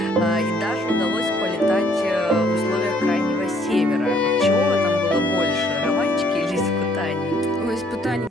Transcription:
Already playing: G2 G3 B3 E4 G4 A4 B4
0.16 A2 E4 G4 A4 C5
0.89 A3 C4 E4 G4 E5
1.25 D4
1.60 A3 C4 E4 G4 D5
1.95 D4
2.30 A2 D4 E4 F#4 C5
2.64 D4
2.99 A3 C4 D4 F#4
3.35 E4
3.71 A3 D4 F#4
4.06 F#4 B4
4.40 G2 G4 D5
4.77 F4
5.11 B3 D4 E4 G4 E5
5.49 D4
5.83 B3 D4 E4 G4 D5
6.21 F4
6.56 G2 E4 G4 B4
7.31 B3 E4 G4
7.68 A4
8.05 B2 E4 G4 B4

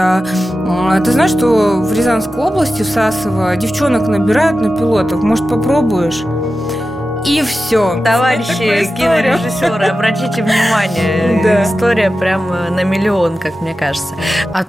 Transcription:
Already playing: B2 F#3 D#4 C#5 D#5 F#5
0.13 D#5 F#5
0.31 F#3
0.49 D#2 D#5
0.67 C#5
0.86 D#4 D#5 F#5
1.04 A#2
1.21 F#5
1.38 C#5
1.58 D#5 F#5
1.78 A#2
1.96 C#2 D#5
2.14 C#5
2.31 D#4 D#5 F5
2.53 G#2
2.72 F5
2.89 C#5
3.08 D#5 F5
3.28 G#2
3.46 G#2 D#5
3.65 C#5
3.81 D#4 D#5 F5
3.99 G#2
4.19 F5
4.38 C#5
4.56 D#5 F5
4.76 G#2
4.94 D#2 C#5
5.14 G#4
5.29 C#5 F#5
5.50 A#2
5.68 F#5
5.87 G#4
6.05 C#5 F#5
6.25 A#2
6.43 A#2 C#5
6.61 G#4
6.79 C#5 F#5
6.98 A#2
7.16 F#5
7.36 G#4
7.55 C#5 F#5
7.73 A#2
7.92 A#2 C#5
8.11 G#4
8.30 C#5 F5
8.47 F3
8.68 F5
8.86 G#4
9.03 C#5 F5
9.24 F3
9.42 C#3 D#5
9.63 G#4
9.80 D#5 F5
9.99 G#3
10.19 F5
10.37 G#4
10.57 D#5 F5
10.78 G#3
10.96 F#2 C#5
11.17 G#4
11.36 C#5 A#5
11.54 C#3
11.75 A#5
11.94 G#4
12.13 C#5 A#5
12.32 C#3
12.51 C#3 C#5
12.69 G#4
12.89 C#5 A#5
13.11 C#3
13.32 A#5
13.52 G#4
13.74 C#5 A#5
13.96 C#3
14.17 E2 D#5
14.38 G#4

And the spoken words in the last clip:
а, а ты знаешь, что в Рязанской области, в Сасово, девчонок набирают на пилотов, может, попробуешь? И все. Товарищи кинорежиссеры, обратите внимание, да. история прям на миллион, как мне кажется. А